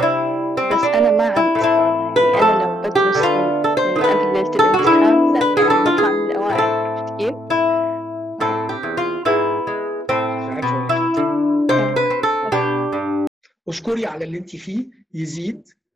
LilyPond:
<<
  \new Staff \with { instrumentName = "Lute" } { \time 6/8 \key c \major \tempo 4. = 74 e'4 c'16 e'16 d'4 e'8 | \key a \minor e'4 b'8 a'4 g'8 | f'8. a'16 c''8 b'4 a'16 fis'16 | e'4 b'16 gis'16 a'16 f'16 gis'4 |
a'4. e'4. | a'8 g'8 f'8 e'4. | c'4. e'4. | c''8 b'8 a'8 g'4. | }
  \new Staff \with { instrumentName = "Lute" } { \clef bass \time 6/8 \key c \major << { <c g c'>2. | \key a \minor <a, a c'>4. <f a c'>4. | <d a b>4. <dis a b>4. | <d gis b>4. <e b d'>4. |
<a, a c'>2. | c'4. b4. | r2. | c'4. d'4. | } \\ { r2. | r2. | r2. | r2. |
r2. | a,8. e,8. gis,8. gis8. | a,4 b,4 d4 | c8. c'8. b,8. g,8. | } >> }
>>